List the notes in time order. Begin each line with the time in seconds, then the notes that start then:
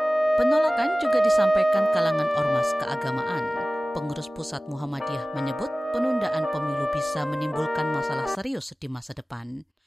Already playing: C4 D#4 A#4 D5 D#5
0.68 C4 D#4 A#4 D#5 F5
1.04 D#5
1.75 A#3 D#4 G4 C5
1.83 D#5
2.11 D5
2.47 A#3 D#4 G4 D5
2.85 A#4
3.55 A#3 D#4 G4 D5
5.00 C4 D#4 A#4 D5
5.35 C4 D#4 A#4 D#5
5.72 D#5
6.43 C4 D#4 A#4 D5
7.16 C5
7.52 A#3 D#4 G4 A#4 D5
8.23 A#3 D#4 G4 D5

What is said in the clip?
Penolakan juga disampaikan kalangan ormas keagamaan. Pengurus Pusat Muhammadiyah menyebut penundaan pemilu bisa menimbulkan masalah serius di masa depan.